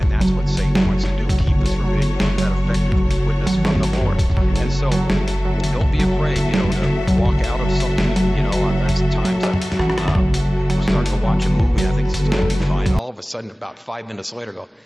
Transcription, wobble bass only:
X:1
M:4/4
L:1/8
Q:"Swing 16ths" 1/4=166
K:F#m
V:1 name="Wobble bass" clef=bass
F,,,3 F,,,4- F,,, | F,,,4 F,,,3 F,,,- | F,,,3 G,,,4- G,,, | F,,,4 F,,,3 F,,,- |
F,,,3 F,,,4- F,,, | F,,,4 F,,,3 F,,,- | F,,,3 z3 G,,,2 | F,,,4 F,,,3 F,,,- |
F,,,3 F,,,4- F,,, |]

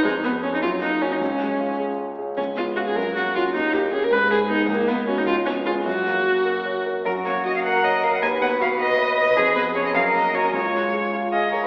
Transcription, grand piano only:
X:1
M:6/8
L:1/8
Q:3/8=103
K:F#
V:1 name="Grand piano"
E,, B, [CG] F,, A, [CF] | C,, G, E G c G | C,, B, [CE] F,, A, [CF] | D,, A, [C=G] ^G,, G, [B,^G] |
C,, A, [CF] C,, B, [CG] | F,, A, F A c A | F,, A, F A c A | D,, B, F B d B |
E,, B, [CG] F,, A, [CF] | C,, G, G E e G |]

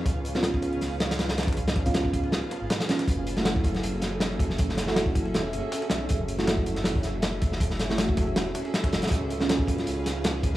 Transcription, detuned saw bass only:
X:1
M:4/4
L:1/16
Q:"Swing 16ths" 1/4=159
K:F#m
V:1 name="Detuned saw bass" clef=bass
C,,8 C,, C,, C,,6 | C,,8 z3 G,,, z4 | F,,,8 F,,, F,,, F,,,6 | F,,,8 E,,,2 F,,, z3 B,,,2 |
F,,,8 F,,, F,,, F,,,6 | F,,,8 E,,,2 z4 F,,, z | C,,8 C,, C,, C,,6 |]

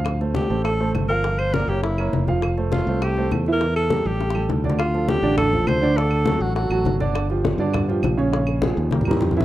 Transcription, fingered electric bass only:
X:1
M:4/4
L:1/8
Q:1/4=203
K:F
V:1 name="Fingered electric bass" clef=bass
D,,3 A,,,3 G,,,2- | G,,,3 _G,,,3 F,,,2- | F,,,3 C,,3 E,,2- | E,,3 A,,,3 D,,2- |
[K:Dm] D,,3 A,,,3 D,,2- | D,,3 A,,,2 A,,, G,,,2- | G,,,3 G,,3 B,,,2- | B,,,3 _E,,2 E,, F,,2 |]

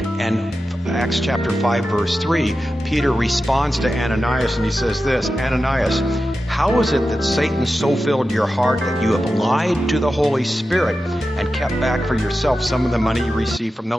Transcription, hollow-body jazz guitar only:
X:1
M:4/4
L:1/8
Q:"Swing" 1/4=124
K:Cmix
V:1 name="Hollow-body jazz guitar"
z3 [G,B,E]3 [G,B,E] z | z6 z [G,B,E]- | [G,B,E]2 z3 [G,B,E] z2 | [G,B,E] z2 [G,B,E] z4 |
[G,^C^E] z6 z | [D,A,CF] z6 z | [F,=B,D] z6 z |]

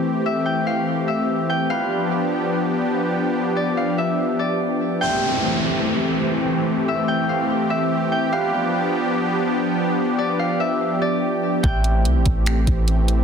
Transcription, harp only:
X:1
M:4/4
L:1/8
Q:1/4=145
K:Am
V:1 name="Harp"
z e g f2 e2 g | f4 z4 | z d f e2 d z2 | g4 z4 |
z e g f2 e2 g | f4 z4 | z d f e2 d z2 | g4 z4 |]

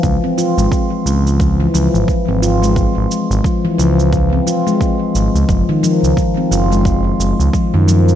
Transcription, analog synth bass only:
X:1
M:4/4
L:1/16
Q:"Swing 16ths" 1/4=88
K:Dblyd
V:1 name="Analog synth bass" clef=bass
D,, z2 A,,, z2 D,,4 D,, A,,, z A,,,3- | A,,, A,,, z A,,, z2 D,,4 z4 A,,, D,, | _G,,, z2 D,, z2 G,,,4 G,,, D,, z _G,,3 |]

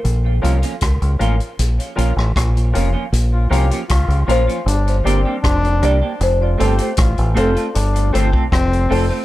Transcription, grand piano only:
X:1
M:4/4
L:1/16
Q:1/4=78
K:Bblyd
V:1 name="Grand piano"
z2 [FB_df] z3 [FBdf] z2 [df] [FBdf] z3 [FBdf] z | z2 [FB_df] z3 [FBdf] z3 [=DGB=d] z2 [Bd] [DGBd] z | z2 [CFAc] z3 [CFAc] z3 [CFAc] z2 [Ac] [CFAc] z |]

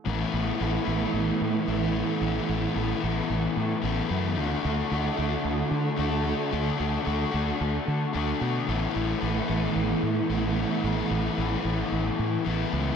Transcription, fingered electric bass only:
X:1
M:4/4
L:1/8
Q:1/4=111
K:Dlyd
V:1 name="Fingered electric bass" clef=bass
A,,, A,,, A,,, A,,, A,,, A,, A,,,2 | A,,, A,,, A,,, A,,, A,,, A,, A,,, F,, | D,, D,, D,, D,, D,, D, D,,2 | D,, D,, D,, D,, D,, D, D,, B,, |
A,,, A,,, A,,, A,,, A,,, A,, A,,,2 | A,,, A,,, A,,, A,,, A,,, A,, A,,, C,, |]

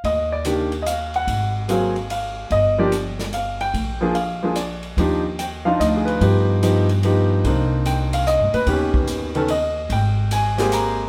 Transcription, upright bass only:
X:1
M:3/4
L:1/8
Q:"Swing" 1/4=146
K:Eb
V:1 name="Upright bass" clef=bass
E,,6 | A,,,6 | G,,,6 | B,,,6 |
E,,4 D,,2 | G,,6 | C,,4- (3C,, G,, B,, | E,,6 |
A,,,6 |]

